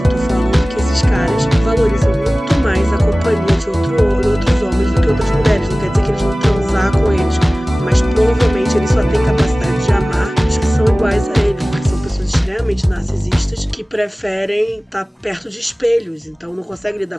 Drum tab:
CC |----------------|----------------|----------------|----------------|
HH |xxoxxxoxxxoxxxox|xxoxxxoxxxoxxxox|xxoxxxoxxxoxxxox|xxoxxxoxxxoxxxox|
CP |----x-------x---|----x-------x---|----x-------x---|----x-------x---|
SD |----o-------o---|----o-o-----o---|----o-------o---|----o-------o---|
CG |---------o-o--o-|-o-------------o|---------o-o--o-|-o-------------o|
BD |o---o---o---o---|o---o---o---o---|o---o---o---o---|o---o---o---o---|

CC |----------------|----------------|x---------------|
HH |xxoxxxoxxxoxxxox|xxoxxxoxxxoxxxox|xxxxxxxxxxxxxxxx|
CP |----x-------x---|----x-------x---|----x-------x---|
SD |----o-------o---|----o-o-----o-oo|----o-------o---|
CG |---------o-o--o-|-o-----o-----o-o|----------------|
BD |o---o---o---o---|o---o---o---o---|o---o---o---o---|